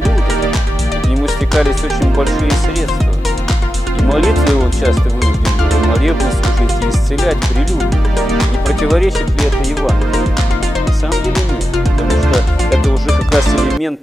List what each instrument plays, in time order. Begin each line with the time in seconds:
Already playing: analog synth bass G1, string section A#3 G4 D5
0.05 string section D#3, supersaw synth A#3 D#4 G4 D5, synth pluck G4, kick, closed hi-hat
0.18 cross-stick, closed hi-hat
0.30 analog synth bass D#1, synth pluck A#4, cross-stick, open hi-hat
0.42 analog synth bass D#1, supersaw synth A#3 D#4 G4 D5, closed hi-hat
0.54 synth pluck G4, kick, clap, closed hi-hat
0.67 analog synth bass D#1, synth pluck G4, closed hi-hat
0.79 analog synth bass A#1, open hi-hat
0.92 analog synth bass D#1, synth pluck D5, closed hi-hat
1.04 synth pluck D#5, kick, closed hi-hat
1.16 closed hi-hat
1.28 analog synth bass D#1, synth pluck A#4, cross-stick, open hi-hat
1.41 analog synth bass D#1, kick, closed hi-hat
1.53 synth pluck G4, kick, clap, closed hi-hat
1.65 analog synth bass D#1, synth pluck G4, closed hi-hat
1.77 analog synth bass D#1, open hi-hat
1.90 analog synth bass D#1, synth pluck G4, closed hi-hat
2.02 supersaw synth A#3 D#4 F4 C5, string section C4 F4, synth pluck F4, kick, closed hi-hat
2.15 cross-stick, closed hi-hat
2.27 analog synth bass F1, synth pluck A#4, cross-stick, open hi-hat
2.39 analog synth bass F1, supersaw synth A#3 D#4 F4 C5, kick, closed hi-hat
2.51 synth pluck F4, kick, clap, closed hi-hat
2.64 analog synth bass F1, synth pluck F4, closed hi-hat
2.76 analog synth bass F1, open hi-hat
2.88 analog synth bass F1, synth pluck C5, closed hi-hat
3.00 synth pluck D#5, kick, closed hi-hat
3.13 closed hi-hat
3.25 analog synth bass F1, synth pluck A#4, open hi-hat
3.38 analog synth bass F1, closed hi-hat
3.49 synth pluck F4, kick, clap, closed hi-hat
3.62 analog synth bass F1, synth pluck F4, closed hi-hat
3.74 analog synth bass F1, open hi-hat
3.87 analog synth bass F1, synth pluck F4, closed hi-hat
3.99 string section C3 A3, supersaw synth A3 D4 F4 C5, synth pluck F4, kick, closed hi-hat
4.11 cross-stick, closed hi-hat
4.23 analog synth bass D2, synth pluck A4, cross-stick, open hi-hat
4.36 analog synth bass D2, supersaw synth A3 D4 F4 C5, closed hi-hat
4.48 synth pluck F4, kick, clap, closed hi-hat
4.61 analog synth bass D2, synth pluck F4, closed hi-hat
4.72 analog synth bass A1, open hi-hat
4.85 analog synth bass D2, synth pluck C5, closed hi-hat
4.97 synth pluck D5, kick, closed hi-hat
5.10 closed hi-hat
5.22 analog synth bass D2, synth pluck C6, cross-stick, open hi-hat
5.34 analog synth bass D2, kick, closed hi-hat
5.46 synth pluck C5, kick, clap, closed hi-hat
5.59 analog synth bass D2, supersaw synth A3 D4 F4 D5, synth pluck F5, closed hi-hat
5.71 analog synth bass D2, supersaw synth A3 D4 F4 C5, synth pluck A4, open hi-hat
5.83 analog synth bass D2, synth pluck A4, closed hi-hat
5.95 string section G3 A#3, supersaw synth A#3 F4 G4 D5, synth pluck F4, kick, closed hi-hat
6.08 cross-stick, closed hi-hat
6.20 analog synth bass G1, synth pluck G4, cross-stick, open hi-hat
6.33 analog synth bass G1, supersaw synth A#3 F4 G4 D5, kick, closed hi-hat
6.44 synth pluck F4, kick, clap, closed hi-hat
6.57 analog synth bass G1, synth pluck F4, closed hi-hat
6.69 analog synth bass G1, synth pluck F4, open hi-hat
6.82 analog synth bass G1, synth pluck A#4, closed hi-hat
6.94 synth pluck D5, kick, closed hi-hat
7.06 closed hi-hat
7.18 analog synth bass G1, synth pluck G4, open hi-hat
7.31 analog synth bass G1, closed hi-hat
7.43 kick, clap, closed hi-hat
7.56 analog synth bass G1, synth pluck F4, closed hi-hat
7.68 analog synth bass G1, open hi-hat
7.80 analog synth bass G1, synth pluck F4, closed hi-hat
7.92 supersaw synth A#3 D#4 G4 D5, string section A#3 D#4, synth pluck G4, kick, closed hi-hat
8.05 cross-stick, closed hi-hat
8.17 analog synth bass D#1, synth pluck A#4, cross-stick, open hi-hat
8.29 analog synth bass D#1, supersaw synth A#3 D#4 G4 D5, closed hi-hat
8.41 synth pluck G4, kick, clap, closed hi-hat
8.54 analog synth bass D#1, synth pluck G4, closed hi-hat
8.66 analog synth bass A#1, synth pluck G4, open hi-hat
8.78 analog synth bass D#1, synth pluck D5, closed hi-hat
8.90 synth pluck D#5, kick, closed hi-hat
9.03 closed hi-hat
9.15 analog synth bass D#1, synth pluck A#4, cross-stick, open hi-hat
9.28 analog synth bass D#1, kick, closed hi-hat
9.39 kick, clap, closed hi-hat
9.52 analog synth bass D#1, synth pluck G4, closed hi-hat
9.64 analog synth bass D#1, open hi-hat
9.77 analog synth bass D#1, synth pluck G4, closed hi-hat
9.89 string section C3 F3 D#4, supersaw synth A#3 D#4 F4 C5, synth pluck F4, kick, closed hi-hat
10.01 cross-stick, closed hi-hat
10.13 analog synth bass F1, synth pluck A#4, cross-stick, open hi-hat
10.26 analog synth bass F1, supersaw synth A#3 D#4 F4 C5, kick, closed hi-hat
10.38 synth pluck F4, kick, clap, closed hi-hat
10.51 analog synth bass F1, synth pluck F4, closed hi-hat
10.63 analog synth bass F1, synth pluck F4, open hi-hat
10.75 analog synth bass F1, synth pluck C5, closed hi-hat
10.87 synth pluck D#5, kick, closed hi-hat
11.00 closed hi-hat
11.12 analog synth bass F1, synth pluck A#4, open hi-hat
11.24 analog synth bass F1, closed hi-hat
11.36 kick, clap, closed hi-hat
11.49 analog synth bass F1, synth pluck F4, closed hi-hat
11.61 analog synth bass F1, open hi-hat
11.74 analog synth bass F1, synth pluck F4, closed hi-hat
11.86 supersaw synth A3 D4 F4 C5, string section A3 D4, synth pluck F4, kick, closed hi-hat
11.98 cross-stick, closed hi-hat
12.10 analog synth bass D2, synth pluck A4, cross-stick, open hi-hat
12.23 analog synth bass D2, supersaw synth A3 D4 F4 C5, closed hi-hat
12.35 synth pluck F4, kick, clap, closed hi-hat
12.47 analog synth bass D2, synth pluck F4, closed hi-hat
12.59 analog synth bass A1, synth pluck F4, open hi-hat
12.72 analog synth bass D2, synth pluck C5, closed hi-hat
12.84 synth pluck D5, kick, closed hi-hat
12.97 closed hi-hat
13.09 analog synth bass D2, synth pluck D5, cross-stick, open hi-hat
13.21 analog synth bass D2, synth pluck A5, kick, closed hi-hat
13.33 synth pluck C5, kick, clap, closed hi-hat
13.46 analog synth bass A1, supersaw synth A3 D4 F4 D5, synth pluck A5, closed hi-hat
13.58 analog synth bass A1, supersaw synth A3 D4 F4 C5, synth pluck D5, open hi-hat
13.70 analog synth bass A1, synth pluck C5, closed hi-hat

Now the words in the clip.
людях, и к нему стекались очень большие средства– и молитвой он часто вынужден был и молебны служить, и исцелять прилюдно. Не противоречит ли это Евангелию? На самом деле нет, потому что это уже как раз элемент